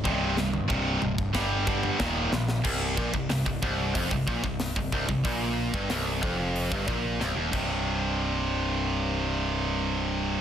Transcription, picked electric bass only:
\new Staff \with { instrumentName = "Picked electric bass" } { \clef bass \time 4/4 \key c \minor \tempo 4 = 92 c,,4 c,,8 c,,8 g,,4 ees,,8 bes,,8 | c,,8 bes,,16 c,,16 c,,16 c,,16 c,,8 f,,16 c,,16 bes,,16 c,,8 c,,16 c,,16 c,,16 | bes,,8. g,,16 c,,8 f,,8. g,,16 bes,,8 c,,16 ees,,16 c,,8~ | c,,1 | }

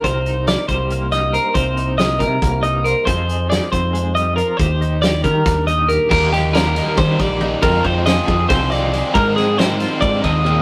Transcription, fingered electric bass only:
\new Staff \with { instrumentName = "Fingered electric bass" } { \clef bass \time 7/8 \key ees \major \tempo 4 = 138 c,4. c,2 | c,4. c8 c,4. | f,4. f,2 | ees,4. ees8 ees,4. |
ees,2 ees8 bes,,4 | f,8 f,4 f,8 c,4. | aes,2 aes,8 ees,4 | }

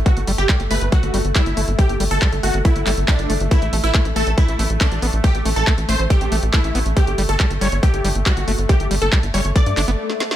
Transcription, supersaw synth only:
\new Staff \with { instrumentName = "Supersaw synth" } { \time 4/4 \key g \mixolydian \tempo 4 = 139 fis'8 r16 g'8 r16 b'16 r16 fis'8. r16 e'8. r16 | g'8 r16 a'8 r16 fis'16 r16 e'8. r16 d'8. r16 | e'8 r16 e'8 r16 a'16 r16 e'8. r16 d'8. r16 | g'8 r16 a'8 r16 c''16 r16 g'8. r16 e'8. r16 |
g'8 r16 a'8 r16 cis''16 r16 g'8. r16 fis'8. r16 | g'8 r16 a'8 r16 cis''16 r16 d''8. r4 r16 | }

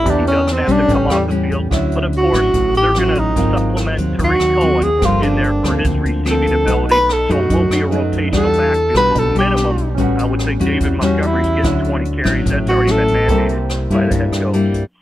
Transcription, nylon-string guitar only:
\new Staff \with { instrumentName = "Nylon-string guitar" } { \time 4/4 \key d \major \tempo 4 = 145 << { <b d' g'>4 r8 <g b cis'>4. <g b cis'>4 | <fis cis' e'>4 r8 <fis cis' e'>4. <fis cis' e'>4 | <fis bis eis'>4. <fis bis>4. <fis bis eis'>8 r8 | <f bes c'>4 r8 <f bes c'>4. <f bes c'>4 |
<fis a dis'>4 r8 <fis a dis'>4. <fis a dis'>4 | <g d' fis'>4 r8 <g d' fis'>4 <g d'>4. | <g cis' fis'>4. <g cis' fis'>4 <g cis' fis'>4. | <fis cis' e'>4 r8 <fis cis' e'>4. <fis cis' e'>8 r8 |
<g bes e'>4. <g bes e'>4. <g bes e'>4 | } \\ { e2 a,2 | d2 a,2 | gis,2 dis2 | g,2 d2 |
b,2 fis,2 | e2 b,2 | a,2 e2 | d2 a,2 |
c2 g,2 | } >> }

